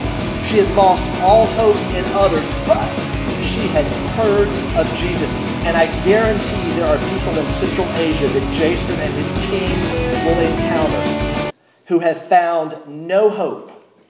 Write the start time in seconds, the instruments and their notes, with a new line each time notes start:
Already playing: distorted electric guitar E2 B2 E3
0.03 picked electric bass E1, distorted electric guitar E2 B2, overdriven electric guitar E3 G#3 B3 E4, kick, open hi-hat
0.19 picked electric bass B1, distorted electric guitar E2 B2, overdriven electric guitar E3 G#3 B3 E4, snare
0.27 kick
0.34 picked electric bass E1, distorted electric guitar E2 B2, overdriven electric guitar E3 G#3 B3 E4, kick, open hi-hat
0.49 picked electric bass E1, distorted electric guitar E2 B2 E3, overdriven electric guitar E4, snare
0.53 overdriven electric guitar E3 G#3 B3
0.64 picked electric bass A1, distorted electric guitar E2 B2, overdriven electric guitar E3 G#3 B3, kick, open hi-hat
0.69 overdriven electric guitar E4
0.80 distorted electric guitar E2 B2, overdriven electric guitar E3 G#3 B3 E4, snare
0.95 picked electric bass B1, overdriven electric guitar B2 F#3 B3 D#4, kick, open hi-hat
1.11 picked electric bass B1, overdriven electric guitar B2 F#3 B3 D#4, snare
1.26 picked electric bass B1, overdriven electric guitar B2 F#3 B3 D#4, kick, open hi-hat
1.43 picked electric bass F#2, overdriven electric guitar B2 F#3 B3 D#4, snare
1.51 kick
1.58 picked electric bass B1, overdriven electric guitar B2 F#3 B3 D#4, kick, open hi-hat
1.73 picked electric bass B1, overdriven electric guitar B2 F#3 B3 D#4, snare
1.89 picked electric bass D#2, overdriven electric guitar B2 F#3 B3 D#4, kick, open hi-hat
2.06 overdriven electric guitar B2 F#3 B3 D#4, snare
2.21 picked electric bass C#2, overdriven electric guitar C#3 E3 G#3 C#4, kick, open hi-hat
2.36 picked electric bass C#2, overdriven electric guitar C#3 E3 G#3 C#4, snare
2.51 picked electric bass C#2, overdriven electric guitar C#3 E3 G#3 C#4, kick, open hi-hat
2.67 picked electric bass G#2, overdriven electric guitar C#3 E3 G#3 C#4, snare
2.75 kick
2.82 picked electric bass C#2, overdriven electric guitar C#3 E3 G#3 C#4, kick, open hi-hat
2.98 picked electric bass C#2, overdriven electric guitar E3 G#3 C#4, snare
3.02 overdriven electric guitar C#3
3.12 picked electric bass G#2, overdriven electric guitar C#3 E3 G#3 C#4, kick, open hi-hat
3.28 picked electric bass F#1, overdriven electric guitar F#2 C#3, snare
3.32 overdriven electric guitar F#3 A3 C#4
3.43 picked electric bass F#1, overdriven electric guitar F#3 A3 C#4, kick, open hi-hat
3.47 overdriven electric guitar F#2 C#3
3.59 picked electric bass F#1, overdriven electric guitar F#2 C#3 F#3 A3 C#4, snare
3.75 picked electric bass F#1, overdriven electric guitar F#2 C#3 F#3 A3 C#4, kick, open hi-hat
3.91 picked electric bass C#2, overdriven electric guitar F#2 C#3 F#3 A3 C#4, snare
4.00 kick
4.07 picked electric bass F#1, overdriven electric guitar F#2 C#3 F#3 A3 C#4, kick, open hi-hat
4.22 picked electric bass F#1, overdriven electric guitar F#2 C#3 F#3 A3 C#4, snare
4.38 picked electric bass D#2, overdriven electric guitar F#2 C#3 F#3 A3 C#4, kick, open hi-hat
4.53 overdriven electric guitar F#2 C#3 F#3 A3 C#4, snare
4.68 picked electric bass E1, distorted electric guitar E2 B2, overdriven electric guitar E3 G#3 B3, kick, open hi-hat
4.72 overdriven electric guitar E4
4.84 picked electric bass E1, distorted electric guitar E2 B2, overdriven electric guitar E3 G#3 B3 E4, snare
5.00 picked electric bass E1, distorted electric guitar E2 B2, overdriven electric guitar E3 G#3 B3 E4, kick, open hi-hat
5.15 picked electric bass B1, distorted electric guitar E2 B2, overdriven electric guitar E3 G#3 B3 E4, snare
5.23 kick
5.30 picked electric bass E1, distorted electric guitar E2 B2, overdriven electric guitar E3 G#3 B3 E4, kick, open hi-hat
5.46 picked electric bass E1, distorted electric guitar E2 B2, overdriven electric guitar E3 G#3 B3 E4, snare
5.61 picked electric bass A1, distorted electric guitar E2 B2, overdriven electric guitar E3 G#3 B3 E4, kick, open hi-hat
5.76 distorted electric guitar E2 B2, overdriven electric guitar E3 G#3 B3 E4, snare
5.93 picked electric bass B1, overdriven electric guitar B2 F#3 B3 D#4, kick, open hi-hat
6.08 picked electric bass B1, overdriven electric guitar B2 F#3 B3 D#4, snare
6.24 picked electric bass B1, overdriven electric guitar B2 F#3 B3 D#4, kick, open hi-hat
6.39 picked electric bass F#2, overdriven electric guitar B2 F#3 B3 D#4, snare
6.48 kick
6.54 picked electric bass B1, overdriven electric guitar B2 F#3 B3 D#4, kick, open hi-hat
6.69 picked electric bass B1, overdriven electric guitar B2 F#3 B3 D#4, snare
6.85 picked electric bass B1, overdriven electric guitar B2 F#3 B3 D#4, kick, open hi-hat
7.01 overdriven electric guitar B2 F#3 B3 D#4, snare
7.17 picked electric bass C#2, overdriven electric guitar C#3 E3 G#3 C#4, kick, open hi-hat
7.32 picked electric bass C#2, overdriven electric guitar C#3 E3 G#3 C#4, snare
7.48 picked electric bass C#2, overdriven electric guitar C#3 E3 G#3 C#4, kick, open hi-hat
7.64 picked electric bass G#2, overdriven electric guitar C#3 E3 G#3 C#4, snare
7.73 kick
7.78 picked electric bass C#2, overdriven electric guitar C#3 E3 G#3 C#4, kick, open hi-hat
7.95 picked electric bass C#2, overdriven electric guitar C#3 E3 G#3 C#4, snare
8.09 picked electric bass C#2, overdriven electric guitar C#3 E3 G#3 C#4, kick, open hi-hat
8.26 picked electric bass F#1, overdriven electric guitar F#2 C#3 F#3 A3 C#4, snare
8.41 picked electric bass F#1, overdriven electric guitar F#2 C#3 F#3 A3 C#4, kick, open hi-hat
8.58 picked electric bass F#1, overdriven electric guitar F#2 C#3 F#3 A3 C#4, snare
8.73 picked electric bass F#1, overdriven electric guitar F#2 C#3 F#3 A3 C#4, kick, open hi-hat
8.88 picked electric bass C#2, overdriven electric guitar F#2 C#3 F#3, snare
8.92 overdriven electric guitar A3 C#4
8.97 kick
9.04 picked electric bass F#1, overdriven electric guitar F#2 C#3 F#3 A3 C#4, kick, snare
9.20 picked electric bass F#1, overdriven electric guitar F#2 C#3 F#3 A3 C#4, snare
9.36 picked electric bass D#2, overdriven electric guitar F#2 C#3 F#3 A3 C#4, kick, snare
9.51 overdriven electric guitar F#2 C#3 F#3 A3 C#4, snare
9.65 picked electric bass E1, distorted electric guitar E2 B2, overdriven electric guitar E3 G#3 B3, lead electric guitar C#4, kick, crash
9.70 overdriven electric guitar E4, lead electric guitar C#5
9.81 picked electric bass E1, snare
9.91 lead electric guitar B3 B4
9.97 picked electric bass E1, kick, ride
10.11 picked electric bass E1, distorted electric guitar E2 B2 E3, lead electric guitar F#4 F#5, snare
10.28 picked electric bass C#2, kick, ride
10.43 picked electric bass E1, snare
10.52 kick
10.57 picked electric bass B1, lead electric guitar E4 E5, kick, ride
10.74 picked electric bass D#2, snare
10.81 lead electric guitar D#4 D#5, kick
10.89 picked electric bass D2, overdriven electric guitar D3 A3 D4 F#4, lead electric guitar D4 D5, kick, ride
11.04 picked electric bass D2, snare
11.20 picked electric bass D2, kick, ride
11.33 picked electric bass D2, distorted electric guitar D3 A3 D4, lead electric guitar D4 D5, snare